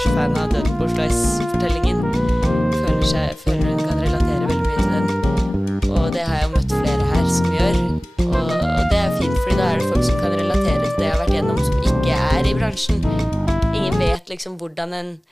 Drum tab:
RD |x-xxx-xxx-xxx-xx|x-xxx-xxx-xxx-xx|x-xxx-xxx-xxx---|x-xxx-xxx-xxx-xx|
SD |r-r-r--r-r-r--r-|r-r-r--r-r-r--r-|r-r-r--r-r-r--o-|r-r-r--r-r-r--r-|
FT |----------------|----------------|---------------o|----------------|
BD |o--oo--oo--oo--o|o--oo--oo--oo--o|o--oo--oo--oo---|o--oo--oo--oo--o|

RD |x-xxx-xxx-xxx-xx|x-xxx-xxx-xxx-xx|
SD |r-r-r--r-r-r--r-|r-r-r--r-r-r--r-|
FT |----------------|----------------|
BD |o--oo--oo--oo--o|o--oo--oo--oo--o|